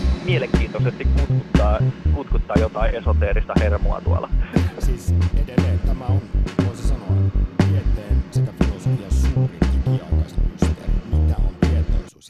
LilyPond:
<<
  \new Staff \with { instrumentName = "Analog synth bass" } { \clef bass \time 4/4 \key c \minor \tempo 4 = 119 c,8 c8 c,8 c8 c,8 c8 c,8 c8 | ees,8 ees,,8 ees,8 ees,,8 ees,8 ees,,8 ees,8 ees,,8 | f,8 f,,8 f,8 f,,8 f,8 f,,8 f,8 f,,8 | g,8 g,,8 g,8 g,,8 g,8 g,,8 g,8 g,,8 |
c,8 c8 c,8 c8 c,8 c8 c,8 c8 | ees,8 ees,,8 ees,8 ees,,8 ees,8 ees,,8 ees,8 ees,,8 | }
  \new DrumStaff \with { instrumentName = "Drums" } \drummode { \time 4/4 r4 sn4 r16 sn8. sn4 | r4 sn4 r4 sn4 | r4 sn4 r16 sn8. sn4 | r8. sn16 sn4 r4 sn4 |
r4 sn4 r16 sn8. sn4 | r4 sn4 r4 sn4 | }
>>